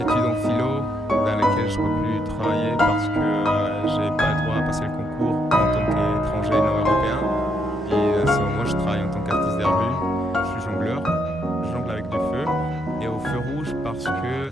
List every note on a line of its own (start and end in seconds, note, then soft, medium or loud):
0.00 0.13 C#2 medium
0.00 0.13 A#3 soft
0.00 0.13 C#4 soft
0.00 0.12 F#4 medium
0.00 0.13 F5 medium
0.00 0.13 F#5 medium
0.00 0.13 C#6 medium
0.00 0.12 F6 medium
0.00 0.13 F#6 loud
0.05 0.40 G#2 medium
0.05 1.09 D#6 medium
0.09 1.06 D#5 medium
0.09 1.06 B5 medium
0.44 1.07 G#3 soft
0.44 1.07 B3 soft
0.44 1.07 D#4 soft
1.10 1.41 G#3 soft
1.10 1.41 B3 soft
1.10 1.41 D#4 soft
1.10 1.42 C#5 medium
1.10 1.44 C#6 medium
1.42 1.76 G2 medium
1.42 2.40 B4 medium
1.42 2.44 B5 loud
1.78 2.41 D#3 soft
1.78 2.41 A#3 soft
1.78 2.42 D#4 medium
2.43 2.77 D#3 soft
2.43 2.77 A#3 soft
2.43 2.77 D#4 medium
2.43 2.78 A#4 medium
2.43 2.80 A#5 medium
2.79 3.13 G#2 medium
2.79 3.43 F5 medium
2.79 3.43 B5 medium
2.79 3.47 F6 loud
3.16 3.79 D#3 soft
3.16 3.79 B3 soft
3.16 3.80 D#4 medium
3.46 4.15 D#5 medium
3.46 4.15 B5 medium
3.46 4.18 D#6 medium
3.84 4.16 D#3 soft
3.84 4.16 B3 soft
3.84 4.16 D#4 soft
4.19 4.53 D#2 medium
4.19 4.83 G#5 medium
4.19 4.83 D#6 medium
4.19 4.86 G#6 loud
4.55 5.17 D#3 soft
4.55 5.17 B3 soft
4.55 5.17 D#4 medium
5.20 5.50 D#3 soft
5.20 5.50 B3 soft
5.20 5.51 D#4 medium
5.51 5.86 B1 medium
5.51 6.48 D#5 medium
5.51 6.48 B5 medium
5.51 6.52 D#6 loud
5.88 6.49 D#3 medium
5.88 6.49 G#3 medium
5.88 6.49 D#4 medium
6.52 6.83 D#3 soft
6.52 6.84 G#3 soft
6.52 6.84 D#4 medium
6.52 6.84 C#5 medium
6.52 6.86 C#6 medium
6.85 7.20 C2 medium
6.85 7.88 C5 medium
6.85 7.88 G#5 medium
6.85 7.91 C6 loud
7.21 7.88 F#3 soft
7.21 7.88 G#3 soft
7.21 7.88 D#4 medium
7.91 8.25 F#3 soft
7.91 8.26 G#3 soft
7.91 8.26 D#4 soft
7.91 8.26 G#4 medium
7.91 8.28 G#5 medium
8.23 8.60 C#2 medium
8.27 9.28 F5 medium
8.27 9.28 C#6 medium
8.27 9.31 F6 loud
8.65 9.29 F3 soft
8.65 9.29 G#3 soft
8.65 9.29 C#4 soft
9.31 9.64 F3 soft
9.31 9.64 G#3 soft
9.31 9.64 C#4 soft
9.31 9.64 D#5 medium
9.31 9.66 D#6 medium
9.65 10.00 F#2 medium
9.65 10.32 C#5 medium
9.65 10.32 A#5 medium
9.65 10.34 C#6 medium
10.01 10.67 F#3 soft
10.01 10.67 A#3 soft
10.01 10.67 C#4 soft
10.35 11.02 F5 medium
10.35 11.02 C#6 medium
10.35 11.05 F6 medium
10.72 11.03 F#3 soft
10.72 11.04 A#3 soft
10.72 11.04 C#4 soft
11.05 11.41 E2 medium
11.05 12.08 D#5 medium
11.05 12.11 D#6 medium
11.42 12.08 F#3 soft
11.42 12.08 A#3 soft
11.42 12.08 C#4 soft
12.12 12.44 F#3 soft
12.12 12.44 A#3 soft
12.12 12.45 C#4 soft
12.12 12.45 C#5 medium
12.12 12.47 C#6 medium
12.47 12.84 D#2 medium
12.47 13.22 B4 medium
12.47 13.22 F#5 medium
12.47 13.25 B5 medium
12.86 13.22 F#3 soft
12.86 13.22 B3 soft
12.86 13.22 D#4 soft
13.25 13.65 C#2 soft
13.25 14.03 G#5 soft
13.25 14.03 F6 soft
13.25 14.06 G#6 medium
13.67 14.03 G#3 soft
13.67 14.03 C#4 soft
13.67 14.03 F4 soft
14.06 14.45 F#2 soft
14.06 14.45 F#5 medium
14.06 14.45 C#6 medium
14.06 14.45 F#6 medium